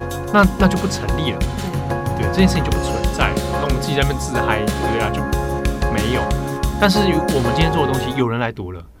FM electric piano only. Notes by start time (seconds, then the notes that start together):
Already playing: F4 B4 C#5 G#5
0.59 F4 B4 C#5 G#5
1.08 F4 B4 C#5 G#5
1.90 F4 B4 C#5 G#5
2.22 F4 B4 C#5 G#5
2.71 C#3 F4 G#4 C5 C#5 G#5
3.20 F4 G#4 C5 C#5 F5
3.53 F4 G#4 C5 C#5 G#5
4.34 F4 G#4 C5 C#5 G#5
4.83 F4 G#4 C5 C#5 G#5
5.32 C#3 F4 G#4 C5 C#5 G#5
5.82 F4 G#4 C5 C#5 G#5
6.14 F4 G#4 C5 C#5 G#5
6.95 F4 G#4 C5 C#5 G#5
7.44 F4 G#4 C5 C#5 G#5
7.60 F#4 G#4 A#4 C#5 G#5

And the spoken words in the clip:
那那就不成立了嘛。对对，这件事情就不存在了。那我们自己在那边自嗨，对不对啊？就没有。但是有我们今天做的东西，有人来读了。